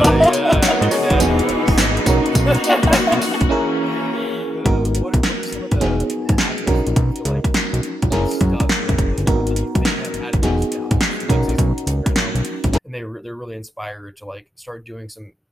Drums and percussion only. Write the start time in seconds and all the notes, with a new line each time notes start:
0.04 kick, closed hi-hat, tambourine
0.24 closed hi-hat
0.33 closed hi-hat, tambourine
0.52 kick, closed hi-hat
0.62 snare, clap, closed hi-hat, tambourine
0.82 closed hi-hat
0.91 open hi-hat, tambourine
1.10 kick, closed hi-hat
1.20 snare, closed hi-hat, tambourine
1.39 closed hi-hat
1.49 closed hi-hat
1.68 kick, closed hi-hat
1.78 snare, clap, closed hi-hat, tambourine
1.97 closed hi-hat
2.06 kick, closed hi-hat, tambourine
2.26 closed hi-hat
2.35 kick, closed hi-hat, tambourine
2.54 closed hi-hat
2.64 closed hi-hat, tambourine
2.83 kick, closed hi-hat
2.93 snare, clap, closed hi-hat, tambourine
3.12 closed hi-hat
3.22 open hi-hat, tambourine
3.41 kick, closed hi-hat
4.66 kick, closed hi-hat
4.85 closed hi-hat
4.95 closed hi-hat
5.14 kick, closed hi-hat
5.23 snare, clap, closed hi-hat
5.43 closed hi-hat
5.52 closed hi-hat
5.71 kick, closed hi-hat
5.81 snare, closed hi-hat
6.00 closed hi-hat
6.10 closed hi-hat
6.29 kick, closed hi-hat
6.38 snare, clap, closed hi-hat
6.58 closed hi-hat
6.67 kick, closed hi-hat
6.87 closed hi-hat
6.96 kick, closed hi-hat
7.16 closed hi-hat
7.25 closed hi-hat
7.44 kick, closed hi-hat
7.54 snare, clap, closed hi-hat
7.74 closed hi-hat
7.83 closed hi-hat
8.02 kick, closed hi-hat
8.12 snare, closed hi-hat
8.31 closed hi-hat
8.41 kick, closed hi-hat
8.60 kick, closed hi-hat
8.69 snare, clap, closed hi-hat
8.89 kick, closed hi-hat
8.98 kick, closed hi-hat
9.18 closed hi-hat
9.27 kick, closed hi-hat
9.47 closed hi-hat
9.56 closed hi-hat
9.75 kick, closed hi-hat
9.85 snare, clap, closed hi-hat
10.05 closed hi-hat
10.14 closed hi-hat
10.33 kick, closed hi-hat
10.43 snare, closed hi-hat
10.62 closed hi-hat
10.72 closed hi-hat
10.91 kick, closed hi-hat
11.01 snare, clap, closed hi-hat
11.20 closed hi-hat
11.29 kick, closed hi-hat
11.49 closed hi-hat
11.58 kick, closed hi-hat
11.78 closed hi-hat
11.87 closed hi-hat
12.06 kick, closed hi-hat
12.16 snare, clap, closed hi-hat
12.36 closed hi-hat
12.45 closed hi-hat
12.64 kick, closed hi-hat
12.73 snare, closed hi-hat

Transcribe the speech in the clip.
Yeah, your dad and I were having this like a party. uh, what are what are some of the habits that you feel like have stuck? You're like the most proud that you think have added the most value. So like, say someone's listening right now, and they re- they're really inspired to like start doing some